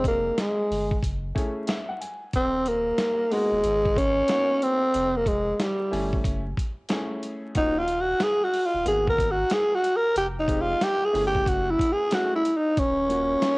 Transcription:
0.00 0.31 F1 medium
0.00 0.69 G#3 medium
0.00 0.66 C4 medium
0.00 0.66 D#4 medium
0.00 0.66 G4 medium
0.04 0.42 A#3 medium
0.04 kick medium
0.04 closed hi-hat medium
0.38 1.04 G#3 medium
0.38 snare loud
0.38 closed hi-hat medium
0.71 1.00 G1 medium
0.71 open hi-hat soft
0.91 kick loud
1.03 1.32 F#1 medium
1.03 kick medium
1.03 closed hi-hat loud
1.35 1.76 A3 medium
1.35 1.76 C#4 medium
1.35 1.77 E4 medium
1.35 1.77 G#4 medium
1.35 kick medium
1.35 closed hi-hat medium
1.67 1.87 E5 medium
1.67 snare loud
1.67 closed hi-hat medium
1.89 2.00 F#5 medium
2.01 2.31 G#5 medium
2.01 closed hi-hat medium
2.33 2.91 D#1 loud
2.33 2.70 C4 medium
2.33 kick loud
2.33 closed hi-hat medium
2.66 3.34 A#3 loud
2.66 closed hi-hat medium
2.98 snare loud
2.98 closed hi-hat medium
3.31 3.99 G#3 loud
3.31 3.56 A#3 medium
3.31 3.57 B3 medium
3.31 3.57 D#4 medium
3.31 3.57 F#4 medium
3.31 open hi-hat soft
3.52 3.63 D#1 medium
3.64 4.22 G#1 loud
3.64 closed hi-hat medium
3.85 kick medium
3.96 4.64 C#4 loud
3.96 kick medium
3.96 closed hi-hat medium
4.28 4.78 A#3 medium
4.28 4.78 B3 medium
4.28 4.78 D#4 medium
4.28 4.78 F#4 medium
4.28 snare loud
4.28 closed hi-hat loud
4.62 5.18 C4 loud
4.62 closed hi-hat medium
4.94 5.53 F1 medium
4.94 closed hi-hat medium
5.17 5.30 A#3 medium
5.26 5.56 G#3 loud
5.26 kick medium
5.26 closed hi-hat medium
5.56 5.63 G#3 medium
5.56 snare loud
5.56 closed hi-hat medium
5.61 6.26 G3 medium
5.91 6.21 G1 medium
5.91 6.41 A3 medium
5.91 6.41 C#4 medium
5.91 6.41 E4 medium
5.91 6.42 G#5 medium
5.91 open hi-hat soft
6.13 kick medium
6.24 6.53 F#1 loud
6.24 kick loud
6.24 closed hi-hat medium
6.57 kick medium
6.57 closed hi-hat medium
6.89 7.55 A3 medium
6.89 7.54 C#4 medium
6.89 7.55 E4 medium
6.89 7.56 G#4 medium
6.89 snare loud
6.89 closed hi-hat medium
7.23 closed hi-hat medium
7.55 8.13 D#1 medium
7.55 7.80 A#3 medium
7.55 7.81 C#4 medium
7.55 7.81 D#4 loud
7.55 7.81 F4 medium
7.55 7.81 F#4 medium
7.55 kick loud
7.55 closed hi-hat medium
7.79 8.03 F4 medium
7.88 closed hi-hat medium
8.01 8.25 F#4 loud
8.20 8.46 G#4 loud
8.20 snare loud
8.20 closed hi-hat medium
8.44 8.67 F#4 medium
8.54 open hi-hat soft
8.66 8.87 F4 loud
8.74 8.85 D#1 medium
8.85 9.44 G#1 loud
8.85 9.26 A#3 medium
8.85 9.27 B3 medium
8.85 9.27 D#4 medium
8.85 9.27 F#4 medium
8.85 9.07 G#4 medium
8.85 closed hi-hat medium
9.07 9.33 A#4 loud
9.07 kick medium
9.18 kick medium
9.18 closed hi-hat medium
9.31 9.55 F#4 medium
9.50 9.76 G#4 loud
9.50 snare loud
9.50 closed hi-hat medium
9.75 9.98 F#4 medium
9.84 closed hi-hat medium
9.96 10.17 A#4 loud
10.16 10.74 F1 loud
10.16 10.27 G4 loud
10.16 closed hi-hat loud
10.40 10.63 D#4 medium
10.48 10.74 G#3 medium
10.48 10.74 C4 medium
10.48 10.74 D#4 medium
10.48 10.75 G4 medium
10.48 kick medium
10.48 closed hi-hat medium
10.62 10.85 F4 loud
10.81 11.06 G4 loud
10.81 snare loud
10.81 closed hi-hat medium
11.05 11.26 G#4 medium
11.13 11.43 G1 medium
11.13 12.07 A3 medium
11.13 12.07 C#4 medium
11.13 12.07 E4 medium
11.13 12.07 G#4 medium
11.13 open hi-hat medium
11.27 11.50 G4 loud
11.35 kick medium
11.46 11.75 F#1 loud
11.46 11.69 F#4 medium
11.46 kick medium
11.46 closed hi-hat medium
11.71 11.94 E4 medium
11.79 kick medium
11.79 closed hi-hat medium
11.92 12.15 G#4 medium
12.11 12.37 A3 medium
12.11 12.37 C#4 medium
12.11 12.37 E4 medium
12.11 12.35 F#4 medium
12.11 12.38 G#4 medium
12.11 snare loud
12.11 closed hi-hat medium
12.36 12.58 E4 medium
12.45 closed hi-hat medium
12.57 12.80 D#4 medium
12.77 13.35 D#1 medium
12.77 13.58 C#4 loud
12.77 kick loud
12.77 closed hi-hat medium
13.09 13.50 A#3 medium
13.09 13.50 C#4 medium
13.09 13.51 F4 medium
13.09 13.51 F#4 medium
13.09 closed hi-hat medium
13.42 snare loud
13.42 closed hi-hat medium

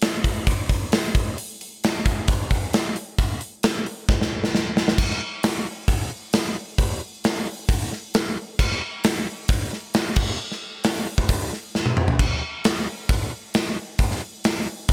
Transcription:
0.02 snare loud
0.02 open hi-hat medium
0.24 kick medium
0.24 open hi-hat medium
0.47 kick loud
0.47 open hi-hat medium
0.69 kick medium
0.69 open hi-hat medium
0.92 snare loud
0.92 open hi-hat medium
1.15 kick loud
1.15 open hi-hat medium
1.38 open hi-hat medium
1.61 open hi-hat medium
1.84 snare loud
1.84 open hi-hat medium
2.06 kick medium
2.06 open hi-hat medium
2.28 kick loud
2.28 open hi-hat medium
2.51 kick medium
2.51 open hi-hat soft
2.73 snare loud
2.73 open hi-hat medium
2.96 open hi-hat soft
3.19 kick loud
3.19 open hi-hat medium
3.41 open hi-hat medium
3.63 snare loud
3.63 open hi-hat medium
3.86 open hi-hat medium
4.09 kick loud
4.09 snare medium
4.21 snare medium
4.44 snare medium
4.55 snare medium
4.77 snare medium
4.88 snare medium
4.98 kick loud
4.98 crash loud
5.11 snare soft
5.43 snare loud
5.43 open hi-hat medium
5.88 kick loud
5.88 open hi-hat medium
6.33 snare loud
6.33 open hi-hat medium
6.78 kick loud
6.78 open hi-hat medium
7.24 snare loud
7.24 open hi-hat medium
7.69 kick loud
7.69 open hi-hat medium
7.92 snare soft
8.14 snare loud
8.14 open hi-hat medium
8.59 kick loud
8.59 crash medium
8.72 snare soft
9.04 snare loud
9.04 open hi-hat medium
9.48 kick loud
9.48 open hi-hat medium
9.73 snare soft
9.94 snare loud
9.94 open hi-hat medium
10.16 kick loud
10.16 crash medium
10.52 snare soft
10.84 snare loud
10.84 open hi-hat medium
11.18 kick medium
11.29 kick loud
11.29 open hi-hat medium
11.53 snare soft
11.75 snare medium
11.86 high tom medium
11.97 mid tom medium
12.08 floor tom loud
12.19 kick loud
12.19 crash medium
12.64 snare loud
12.64 open hi-hat medium
13.09 kick loud
13.09 open hi-hat medium
13.54 snare loud
13.54 open hi-hat medium
13.99 kick loud
13.99 open hi-hat medium
14.11 snare soft
14.44 snare loud
14.44 open hi-hat medium
14.88 kick loud
14.88 open hi-hat medium

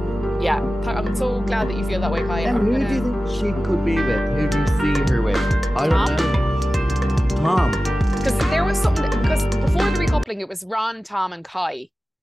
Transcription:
0.00 4.50 G1 medium
0.00 0.63 G2 medium
0.00 0.91 F3 medium
0.00 0.51 G3 medium
0.00 4.48 G3 medium
0.00 0.07 A#3 medium
0.00 4.48 F4 medium
0.00 0.23 G4 loud
0.00 4.48 A4 medium
0.00 4.48 A#4 medium
0.07 0.21 A#3 medium
0.23 0.30 G4 loud
0.51 0.62 G3 medium
0.63 0.78 G2 medium
0.91 0.99 F3 medium
1.06 1.17 A#3 medium
1.06 cross-stick medium
1.19 1.27 G4 medium
1.47 1.60 G3 medium
1.62 1.74 G2 medium
1.62 cross-stick soft
1.90 1.96 F3 medium
2.02 2.16 A#3 medium
2.17 2.24 G4 medium
2.17 cross-stick medium
2.45 2.56 G3 loud
2.45 cross-stick soft
2.57 2.72 G2 loud
2.85 2.94 F3 medium
3.01 3.12 A#3 medium
3.13 3.21 G4 medium
3.41 3.55 G3 medium
3.56 3.68 G2 medium
3.68 3.82 D4 medium
3.84 3.95 A#3 medium
3.96 4.10 G4 medium
3.96 4.52 G4 medium
4.12 4.24 D4 medium
4.18 cross-stick soft
4.40 4.46 F3 medium
4.52 5.73 G1 loud
4.52 4.60 G3 medium
4.52 10.24 G3 medium
4.52 10.24 F4 medium
4.52 4.79 A4 loud
4.52 10.24 A#4 medium
4.52 8.92 A5 medium
4.52 closed hi-hat medium
4.67 kick loud
4.67 cross-stick medium
4.67 closed hi-hat soft
4.80 4.94 G4 medium
4.80 5.35 A#4 loud
4.95 5.06 D3 medium
4.95 cross-stick medium
4.95 closed hi-hat medium
5.07 kick loud
5.07 closed hi-hat medium
5.23 5.34 A#3 medium
5.35 5.49 G3 loud
5.35 5.90 C5 loud
5.35 cross-stick medium
5.35 snare loud
5.51 5.57 G3 medium
5.51 kick loud
5.51 closed hi-hat medium
5.63 cross-stick medium
5.63 closed hi-hat medium
5.79 5.90 G4 medium
5.79 closed hi-hat soft
5.91 7.39 C2 medium
5.91 6.05 D3 medium
5.91 6.18 A#4 loud
5.91 kick loud
6.06 closed hi-hat medium
6.19 6.33 A#3 medium
6.19 6.74 D5 loud
6.19 snare loud
6.19 closed hi-hat medium
6.34 6.45 G3 loud
6.34 kick loud
6.34 cross-stick medium
6.46 6.55 G3 medium
6.62 closed hi-hat medium
6.74 6.88 G4 medium
6.74 7.57 C5 loud
6.74 kick loud
6.74 cross-stick medium
6.74 closed hi-hat medium
6.90 7.01 D3 medium
6.90 closed hi-hat soft
6.96 closed hi-hat soft
7.02 cross-stick medium
7.02 closed hi-hat soft
7.10 closed hi-hat soft
7.17 7.28 A#3 medium
7.17 kick loud
7.17 closed hi-hat medium
7.30 7.44 G3 loud
7.30 closed hi-hat medium
7.45 7.52 G3 medium
7.45 cross-stick medium
7.58 8.86 G1 loud
7.58 7.86 A#4 loud
7.58 kick loud
7.73 7.84 G4 medium
7.73 cross-stick medium
7.73 closed hi-hat medium
7.85 7.99 D3 medium
7.85 8.40 G4 medium
7.85 closed hi-hat medium
8.01 kick loud
8.01 closed hi-hat soft
8.04 closed hi-hat soft
8.07 closed hi-hat soft
8.10 cross-stick medium
8.10 closed hi-hat soft
8.13 8.27 A#3 medium
8.13 closed hi-hat soft
8.17 closed hi-hat soft
8.21 closed hi-hat soft
8.25 8.39 G3 loud
8.25 closed hi-hat soft
8.29 closed hi-hat medium
8.41 8.98 G4 loud
8.41 kick loud
8.41 cross-stick medium
8.41 snare loud
8.41 closed hi-hat medium
8.69 8.83 G4 medium
8.84 8.93 G2 medium
8.84 8.95 D3 medium
8.84 kick loud
8.84 closed hi-hat medium
8.96 10.17 G1 loud
8.96 10.24 G4 medium
8.96 9.24 A4 medium
8.96 closed hi-hat medium
9.12 9.23 A#3 medium
9.12 cross-stick medium
9.12 closed hi-hat soft
9.24 9.38 G3 loud
9.24 9.79 A#4 loud
9.24 kick loud
9.40 9.46 G3 medium
9.40 closed hi-hat medium
9.52 cross-stick medium
9.52 closed hi-hat medium
9.68 9.79 G4 medium
9.68 kick loud
9.80 9.94 D3 medium
9.80 10.24 C5 loud
9.80 cross-stick medium
9.80 snare loud
9.95 closed hi-hat medium
10.08 10.22 A#3 medium
10.08 kick loud
10.08 closed hi-hat medium

